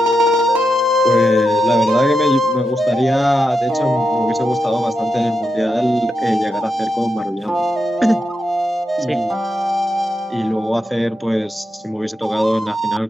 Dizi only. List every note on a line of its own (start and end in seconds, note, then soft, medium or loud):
0.00 0.58 A#5 loud
0.56 1.35 C6 loud
1.36 1.47 C6 medium
1.46 1.90 A#5 medium
1.88 2.55 C6 loud
2.77 2.95 D#5 medium
2.93 3.04 G5 medium
3.03 3.48 F5 medium
3.49 3.74 F5 medium
3.73 3.98 D#5 medium
3.97 4.46 F5 medium
4.45 4.69 G5 medium
4.71 4.92 G5 medium
4.95 5.45 F5 medium
5.43 5.68 D#5 medium
5.67 6.13 F5 medium
6.14 6.49 G5 medium
6.52 6.63 A#5 medium
6.61 7.28 G5 medium
7.54 7.78 F5 medium
7.76 8.00 D#5 medium
7.99 8.20 F5 medium
8.21 8.29 F5 soft
8.21 8.24 G5 soft
8.29 8.35 C6 soft
8.29 8.32 D#6 soft
8.38 8.86 F5 medium
8.38 8.44 G5 medium
8.87 9.09 D#5 medium
9.11 9.35 F5 medium
9.34 10.74 G5 medium
12.22 12.36 G5 medium
12.22 12.26 A#5 medium
12.34 12.45 A#5 medium
12.44 12.59 C6 medium
12.59 12.68 C6 medium
12.67 12.97 A#5 medium